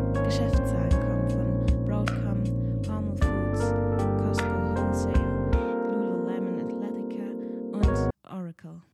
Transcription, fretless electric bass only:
0.00 0.49 G#1 medium
0.54 0.88 A1 medium
0.92 2.85 A#1 medium
2.85 3.19 F#1 medium
3.22 4.39 G1 medium
4.39 5.11 F1 medium
5.16 5.50 F#1 medium
7.84 8.11 G#1 medium

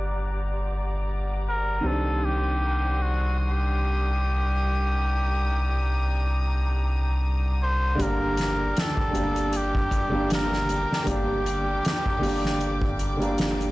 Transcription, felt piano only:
0.00 1.78 D3 medium
0.00 1.79 G3 medium
0.00 1.81 A#3 medium
0.00 1.82 D4 medium
1.81 7.94 D#3 medium
1.81 7.95 G3 medium
1.86 7.96 C4 medium
1.86 7.97 D4 medium
7.95 9.09 D3 medium
7.95 9.10 G3 medium
8.00 9.11 A#3 medium
8.00 9.13 D4 medium
9.11 10.07 D3 medium
9.11 10.08 G3 medium
9.16 10.09 A#3 medium
9.16 10.10 D4 medium
10.09 11.01 D3 medium
10.09 11.02 G3 medium
10.14 11.04 A#3 medium
10.14 11.05 D4 medium
11.03 12.17 D3 medium
11.03 12.18 G3 medium
11.08 12.19 A#3 medium
11.08 12.21 D4 loud
12.19 13.15 D3 medium
12.19 13.16 G3 medium
12.24 13.17 A#3 medium
12.24 13.19 D4 medium
13.17 13.71 D3 medium
13.17 13.71 G3 medium
13.22 13.71 A#3 medium
13.22 13.71 D4 loud

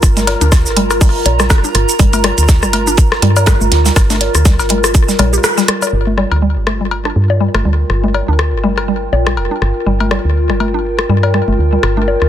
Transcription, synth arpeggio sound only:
0.17 0.20 G3 medium
0.41 0.44 D4 medium
0.76 0.80 G3 loud
1.01 1.05 G3 medium
1.40 1.43 G3 medium
1.64 1.67 D4 medium
1.99 2.03 G3 loud
2.24 2.28 G3 medium
2.63 2.65 G3 medium
2.87 2.90 D4 medium
3.22 3.26 G3 loud
3.47 3.51 G3 medium
3.86 3.88 G3 medium
4.10 4.13 D4 medium
4.45 4.49 G3 medium
4.70 4.74 G3 medium
5.08 5.11 G3 medium
5.19 5.23 G3 loud
5.33 5.36 G4 medium
5.58 5.60 G3 loud
5.68 5.71 G3 medium
6.17 6.21 G3 loud
6.42 6.46 G3 medium
6.81 6.84 G3 medium
7.05 7.08 D4 medium
7.40 7.44 G3 medium
7.65 7.69 G3 medium
8.04 8.06 G3 medium
8.28 8.31 D4 medium
8.64 8.67 G3 loud
8.88 8.92 G3 medium
9.27 9.29 G3 medium
9.51 9.54 D4 medium
9.86 9.90 G3 loud
10.11 10.15 G3 medium
10.50 10.52 G3 medium
10.74 10.77 D4 medium
11.10 11.13 G3 loud
11.34 11.38 G3 medium
11.73 11.75 G3 medium
11.97 12.00 D4 medium

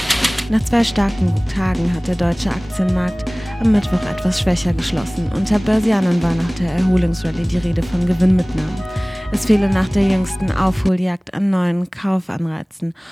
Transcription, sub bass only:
0.14 0.98 G#1 medium
0.99 1.19 F#1 medium
1.18 1.35 G#2 loud
1.37 2.78 G#1 medium
3.18 4.39 G#1 medium
4.41 5.82 G#1 loud
6.21 6.89 G#1 medium
6.87 7.04 B1 loud
7.06 7.43 G#1 medium
7.44 8.85 G#1 loud
9.25 10.47 G#1 medium
10.48 10.89 G#1 loud

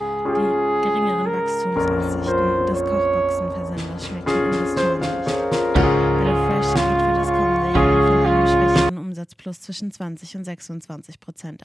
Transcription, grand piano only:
0.00 1.71 C#2 soft
0.00 1.71 G#2 soft
0.00 0.15 C#4 medium
0.00 0.15 F4 soft
0.00 0.15 G#4 medium
0.25 1.68 C#4 medium
0.25 1.68 F4 soft
0.25 1.68 G#4 medium
1.76 5.72 A#1 soft
1.76 5.72 F2 soft
1.76 2.23 C#4 medium
1.76 2.23 F4 soft
1.76 2.24 A#4 medium
2.26 4.16 C#4 soft
2.26 4.16 F4 soft
2.26 4.16 A#4 medium
4.26 5.68 C#4 medium
4.26 4.76 F4 medium
4.26 4.76 G#4 medium
5.01 5.25 C5 soft
5.01 5.25 F5 medium
5.26 5.50 G#4 soft
5.26 5.50 C#5 soft
5.51 5.75 F4 soft
5.51 5.98 A#4 soft
5.75 7.22 G#2 medium
5.75 7.65 C#4 medium
5.75 7.66 F4 medium
5.75 5.82 F#4 medium
5.83 7.69 G#4 medium
7.75 8.89 C#4 medium
7.75 8.89 F4 medium
7.75 8.89 G#4 medium

